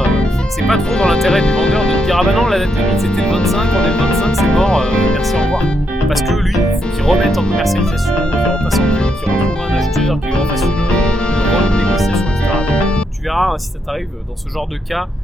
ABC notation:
X:1
M:4/4
L:1/16
Q:"Swing 16ths" 1/4=111
K:Gm
V:1 name="Transistor combo organ"
(3G2 F2 [=Bc]2 (3G2 F2 G2- G6- G z | z8 c d [=ef]6- | [=ef]2 d2 c2 G2 [^FG]2 z6 | z8 c d [=ef]6- |
[=ef]2 d2 c2 G2 [_A=A]2 z2 [A^cd]2 [Ad]2 | [Bd]2 [df]2 [df]2 [df]2 [Bg]2 [Bg]2 [Bg]2 [Ad]2 |]
V:2 name="Transistor combo organ"
z6 [G,A,C]8- [G,A,C]2 | [F,A,B,]16 | [G,A,C]6 [G,A,C]2 z8 | z2 [F,A,B,]6 z8 |
[G,A,C]2 z12 z2 | [F,A,B,]6 [F,A,B,]2 z8 |]
V:3 name="Clean electric guitar"
[A,CG] z3 [A,CG] z2 [CG] z3 [CG] z [CG] z2 | [F,B,DG] z3 [F,B,DG] z2 [B,DG] z3 [B,DG] z [B,G] z2 | [A,CG] z3 [A,CG] z2 [CG] z3 [CG] z [CG] z2 | [B,D] z3 [B,DF] z2 [DF] z3 [DF] z [DF] z2 |
[A,C] z3 [A,CG] z2 [CG] z3 [CG] z [CG] z2 | [F,DG] z3 [F,B,DG] z2 [B,DG] z3 [B,DG] z [B,DG] z2 |]
V:4 name="Clean electric guitar" clef=bass
G,2 z3 D,2 z2 F,2 z E, D, D,2 | F,2 z6 z F,2 z E, D, F,2 | G,2 z3 D,2 z2 F,2 z E, D, F,2 | F,2 z3 D,2 z2 F,2 z E, D, F,2 |
G,2 z3 D,2 z2 A,2 z E, D, F,2 | F,2 z3 D,2 z2 F,2 z E, D, G,2 |]
V:5 name="Fingered electric bass" clef=bass
D,,2 C,, z G,,2 z A,,,2 D,2 z C,, z D,,2 | G,,,2 z G,,,2 G,,3 G,,2 F,,,2 z D,, z D,, | D,,2 C,, z G,,2 z A,,,2 D,2 z C,, z A,,,2 | G,,,2 z G,,,2 G,,3 G,,2 F,,,2 z D,, z D,, |
D,,2 C,, z G,,2 z A,,,2 D,2 z C,, z A,,,2 | G,,,2 z G,,,2 G,,3 G,,2 F,,,2 z D,, z D,, |]